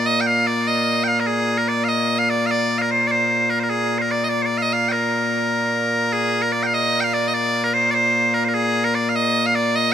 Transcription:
bagpipes
Already playing: A#2 A#3
0.06 D#5
0.21 G5
0.27 F5
0.47 D5
0.67 D#5
1.04 F5 G5
1.20 A#4
1.27 G#4
1.58 A#4
1.68 D5
1.84 F5
1.88 D#5
2.19 F5
2.30 D5
2.46 F5
2.51 D5
2.78 A#4 F5
2.91 C5
3.07 C5 D5
3.50 A#4
3.60 A#4 C5
3.70 G#4
3.98 A#4 C5
4.11 D5
4.24 D#5
4.29 D5
4.42 C5 D5
4.58 F5
4.62 D#5
4.73 F5
4.88 A#4 G5
6.13 G#4
6.42 A#4
6.52 D5
6.63 F5 G5
6.74 D#5
7.00 F5 G5
7.14 D5
7.28 D#5
7.34 D5
7.64 A#4
7.73 C5
7.91 C5 D5
8.34 A#4
8.44 A#4 C5
8.54 G#4
8.85 A#4
8.95 D5
9.09 F5
9.16 D#5
9.46 F5
9.55 D5
9.76 D#5

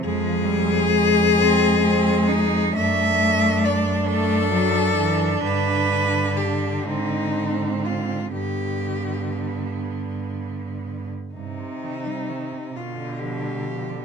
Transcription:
cello
0.03 F2 F3 G#3 G#4
0.45 G3
0.90 G#3
1.35 C4
1.80 C4
2.28 D#4
2.75 F#2 A3 D4 E5
3.65 D5
4.07 A3 A4
4.52 F#3
4.96 E3
5.43 G2 D3 B4
6.37 G4
6.85 G#2 C4 D#4
7.85 F4
8.32 G2 D3 B3 G4
11.34 G2 C3 D#4
11.58 C3
11.83 D#3
12.05 G3
12.29 D#3
12.52 C3
12.74 B2 D3 F4
12.97 D3
13.19 F3 G4
13.43 G3
13.65 F3
13.89 D3

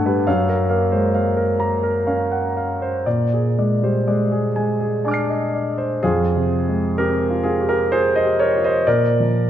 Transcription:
grand piano
Already playing: G2 A3 A4 F#5
0.06 G3 B4
0.27 F#2 F5
0.49 A#4
0.70 A#3 F5
0.92 G#3 C5
1.14 A#3 F5
1.37 A#4
1.59 A#3 A#5
1.83 A#4
2.07 C#4 F5
2.31 F#5
2.57 F5
2.82 C5
3.06 A#2 D5
3.34 G#4
3.58 G#3 D5
3.83 G3 C5
4.08 G#3 D5
4.32 G#4
4.56 G#3 G#5
4.81 G#4
5.05 D4 D5 G#5 D6
5.11 F6 C7
5.29 D#5
5.54 D5
5.78 C5
6.03 F2 F4 G#4
6.36 C3
6.69 G#3
6.98 C4 G4 A#4
7.30 F4
7.43 F4 G#4
7.61 G4
7.69 G4 A#4
7.92 F4 G#4 C5
8.16 C5 D#5
8.24 G4
8.39 A#4 C#5
8.56 F4
8.64 C5 D#5
8.87 A#2 A#4 D5
9.20 F3

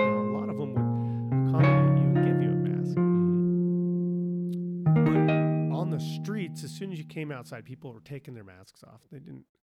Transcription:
hollow-body jazz guitar
Already playing: G#2 G#3 C5
0.76 A#2
1.32 C3
1.58 C#3 F3 D#4 F4
1.63 C#5
2.15 D#4 F4
2.97 F3
4.86 D#3
4.96 A#3
5.06 D#4
5.15 G4
5.28 D#5

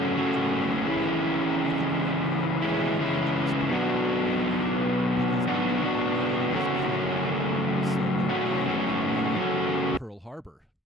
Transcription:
overdriven electric guitar
Already playing: F#2 C#3 F#3 A3 C#4 F#4
0.16 F#2 C#3 F#3 A3 C#4 F#4
0.86 C#3 E3 G#3 C#4 E4
2.62 C#3 E3 G#3 C#4 E4
2.99 C#3 E3 G#3 C#4 E4
3.70 B2 F#3 B3 D4 F#4
5.47 B2 F#3 B3 D4 F#4
5.82 B2 F#3 B3 D4 F#4
6.53 F#2 C#3 F#3 A3 C#4 F#4
8.29 F#2 C#3 F#3 A3 C#4 F#4
8.66 F#2 C#3 F#3 A3 C#4 F#4
9.35 F#2 C#3 F#3 A3 C#4 F#4

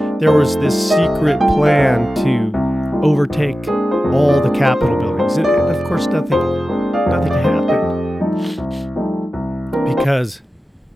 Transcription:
grand piano
Already playing: G#3 A#3 C4 D4 F4
0.26 F2 A3 D#4 A4 C5
0.64 G3 A3 D#4 F4
0.90 G4 A4 D#5
1.02 C2
1.27 F5
1.40 G3 A3 D#4 F4 G5
1.66 A4 C5 F5
1.78 C2 C3
2.16 G3 A3 D#4 F4
2.54 C2 C3
2.92 G3 A3 D#4 F4
3.30 A#1
3.67 G#3 A#3 C4 D4 G#4
3.91 F4 G#4 C5
4.04 F1 F2
4.29 F4 G#4 D5
4.43 G#3 A#3 C4 D4
4.65 C5
4.81 F1 D4 F4 A#4
5.18 G#3 A#3 C4 D4 C5
5.44 F4 G#4 D5
5.57 F1
5.93 G#3 A#3 C4 D4
6.32 F1 F4 G#4 C5
6.69 G#3 A#3 C4 D4
6.93 G#4 D5 F5
7.06 F1 F2
7.30 D5
7.44 G#3 A#3 C4 D4 C5
7.68 G4 A4 D#5
7.82 F2
8.20 F3 G3 A3 D#4
8.58 C2
8.96 F3 G3 A3 D#4
9.33 C2
9.72 E3 A#3 C4 D4 A#4
9.97 E4 G4 C5

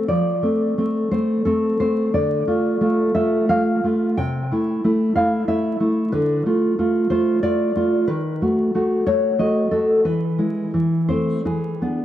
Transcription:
nylon-string guitar
0.08 F3 D5
0.43 A3 C4
0.78 A3 C4
1.11 A3 C4 C5
1.45 A3 C4 A4
1.80 A3 C4 C5
2.14 D3 D5
2.47 A3 F4
2.81 A3 F4
3.15 A3 F4 E5
3.49 A3 F4 F5
3.84 A3 F4
4.17 C3 G5
4.51 A3 E4
4.84 A3 E4
5.16 A3 E4 F5
5.48 A3 E4 E5
5.80 A3 E4
6.12 D3 B4
6.46 A3 F4
6.79 A3 F4
7.10 A3 F4 C5
7.43 A3 F4 D5
7.76 A3 F4
8.07 D#3 B4
8.42 A3 F#4
8.75 A3 F#4
9.06 A3 F#4 C#5
9.39 A3 F#4 D#5
9.71 A3 F#4 A4
10.05 E3 B4
10.38 G#3 E4
10.74 E3
11.09 A3 C4 C5
11.45 E3 G#4
11.82 B3 D4

